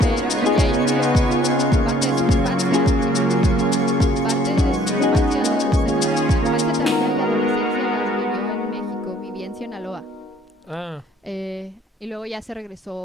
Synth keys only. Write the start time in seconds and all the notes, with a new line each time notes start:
0.00 B3 D#4 F4 G#4
0.43 B3 D#4 F4 G#4
0.85 B3 D#4 F4 G#4
1.29 B3 D#4 F4 G#4
1.71 A#3 C#4 F4 G#4
2.28 A#3 C#4 F4 G#4
2.71 A#3 C#4 F4 G#4
3.13 A#3 C#4 F4 G#4
3.56 A#3 C#4 F4 G#4
3.99 A#3 C#4 F4
4.03 G#4
4.56 C#4 D#4 F#4 G#4
5.00 C#4 D#4 F#4 G#4
5.42 A#3 C#4 F4 G#4
5.86 A#3 C#4 F4
5.90 G#4
6.43 A#3 C#4 F4 A#4
6.80 B3
6.85 D#4 F#4
6.92 A#4